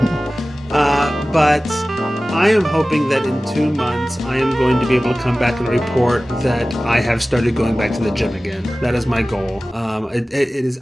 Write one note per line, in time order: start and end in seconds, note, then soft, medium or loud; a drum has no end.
0.00 0.30 G#3 medium
0.00 0.31 B3 medium
0.00 0.31 C#4 medium
0.00 0.31 D4 medium
0.00 0.27 F4 loud
0.00 0.31 F4 medium
0.05 0.37 G#1 medium
0.05 ride medium
0.26 0.39 D4 medium
0.26 ride soft
0.38 0.69 C#2 medium
0.38 snare medium
0.38 hi-hat pedal medium
0.38 ride medium
0.57 ride soft
0.70 1.01 C2 medium
0.70 1.58 G3 medium
0.70 1.58 A3 medium
0.70 1.58 C4 medium
0.70 1.59 D#4 medium
0.70 1.59 F4 medium
0.70 0.90 A4 loud
0.70 ride medium
0.90 1.20 G4 loud
0.90 ride medium
1.02 1.33 D2 medium
1.02 snare medium
1.02 hi-hat pedal medium
1.02 ride medium
1.22 1.30 D#4 medium
1.22 ride soft
1.34 1.65 D#2 medium
1.34 ride medium
1.53 ride soft
1.65 1.96 F2 medium
1.65 snare medium
1.65 hi-hat pedal medium
1.65 ride medium
1.70 1.86 A4 loud
1.85 ride soft
1.89 2.17 G4 medium
1.97 2.28 A2 medium
1.97 2.45 G3 medium
1.97 2.45 A3 medium
1.97 2.45 C4 medium
1.97 2.45 D#4 medium
1.97 2.45 F4 medium
1.97 ride medium
2.16 ride medium
2.21 2.31 F4 medium
2.29 2.60 G2 medium
2.29 snare medium
2.29 hi-hat pedal medium
2.29 ride medium
2.48 ride soft
2.60 2.91 F2 medium
2.60 ride medium
2.65 2.86 D5 loud
2.80 3.14 C5 loud
2.80 ride soft
2.92 3.23 A2 medium
2.92 snare medium
2.92 hi-hat pedal medium
2.92 ride medium
3.12 ride soft
3.16 3.22 A4 loud
3.24 3.55 G2 medium
3.24 3.72 G3 medium
3.24 3.72 A3 medium
3.24 3.72 A#3 medium
3.24 3.72 D4 medium
3.24 3.72 F4 medium
3.24 ride medium
3.43 ride medium
3.55 3.87 F#2 medium
3.55 snare medium
3.55 hi-hat pedal medium
3.55 ride medium
3.75 3.93 A4 medium
3.75 ride soft
3.87 4.18 F2 medium
3.87 ride medium
3.92 4.09 A#4 loud
4.07 4.25 D4 medium
4.07 ride soft
4.19 4.37 A#1 medium
4.19 snare medium
4.19 hi-hat pedal medium
4.19 ride medium
4.23 4.40 F4 medium
4.38 4.45 A#1 soft
4.38 4.56 A4 loud
4.38 ride soft
4.51 4.82 C2 medium
4.51 4.74 A#4 loud
4.51 ride medium
4.71 5.12 G3 medium
4.71 5.13 A#3 medium
4.71 5.12 C4 medium
4.71 5.13 D4 medium
4.71 5.13 E4 medium
4.71 4.87 A4 loud
4.71 ride soft
4.83 5.01 A1 medium
4.83 5.04 G4 medium
4.83 snare medium
4.83 hi-hat pedal medium
4.83 ride medium
5.03 5.09 A1 soft
5.03 5.19 F4 medium
5.03 ride soft
5.15 5.45 A#1 medium
5.15 5.37 E4 medium
5.15 ride medium
5.34 5.51 D4 medium
5.34 ride soft
5.46 5.57 C2 loud
5.46 5.69 A#3 medium
5.46 snare medium
5.46 hi-hat pedal medium
5.46 ride medium
5.58 5.68 A#1 medium
5.66 5.77 G1 medium
5.66 6.08 G3 medium
5.66 5.79 G#3 medium
5.66 6.08 A3 medium
5.66 6.08 C4 medium
5.66 6.08 D#4 medium
5.66 6.08 F4 medium
5.66 ride soft
5.78 6.09 F2 medium
5.78 6.28 A3 medium
5.78 ride medium
5.97 ride medium
6.09 6.20 D#2 medium
6.09 snare medium
6.09 hi-hat pedal medium
6.09 ride medium
6.21 6.31 C2 medium
6.29 6.41 A1 medium
6.29 6.71 G3 medium
6.29 6.71 A3 medium
6.29 6.71 C4 medium
6.29 6.71 D#4 medium
6.29 6.72 F4 medium
6.29 ride medium
6.40 6.72 D2 medium
6.40 ride medium
6.61 ride medium
6.72 7.04 C#2 medium
6.72 7.05 G3 medium
6.72 7.06 A3 medium
6.72 7.06 C4 medium
6.72 7.06 D#4 medium
6.72 7.06 F4 medium
6.72 snare medium
6.72 hi-hat pedal medium
6.72 ride medium
6.93 ride medium
7.05 7.36 C2 medium
7.05 ride medium
7.24 ride medium
7.36 7.68 D2 medium
7.36 snare medium
7.36 hi-hat pedal medium
7.36 ride medium
7.56 7.98 G3 medium
7.56 7.98 A#3 medium
7.56 7.98 C4 medium
7.56 7.98 D4 medium
7.56 7.98 E4 medium
7.56 ride soft
7.68 7.87 C2 loud
7.79 snare medium
7.88 7.94 C2 soft
7.88 snare medium
8.00 8.31 D2 medium
8.00 8.32 G3 medium
8.00 8.33 A#3 medium
8.00 8.33 C4 medium
8.00 8.33 D4 medium
8.00 8.33 E4 medium
8.00 snare medium
8.00 hi-hat pedal medium
8.20 kick medium
8.20 crash medium
8.32 8.63 F2 medium
8.52 ride soft
8.64 8.95 D2 medium
8.64 snare medium
8.64 hi-hat pedal medium
8.64 ride medium
8.68 8.85 C5 loud
8.84 ride soft
8.89 9.10 A4 medium
8.96 9.27 C2 medium
8.96 ride medium
9.09 9.17 F4 medium
9.16 9.47 G4 loud
9.16 kick medium
9.16 ride medium
9.28 9.59 A1 medium
9.28 hi-hat pedal medium
9.48 ride soft
9.60 9.71 F1 medium
9.60 9.71 F4 medium
9.60 ride medium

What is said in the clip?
uh, but I am hoping that in two months I am going to be able to come back and report that I have started going back to the gym again. That is my goal. Um, it, it is.